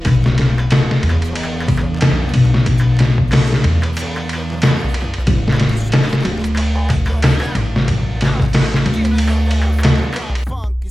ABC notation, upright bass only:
X:1
M:4/4
L:1/8
Q:"Swing 16ths" 1/4=92
K:Bm
V:1 name="Upright bass" clef=bass
B,,,2 z E,,3 z B,,,- | B,,,3 E,,3 z2 | A,,,2 z D,,3 z A,,,- | A,,,3 D,,3 z2 |]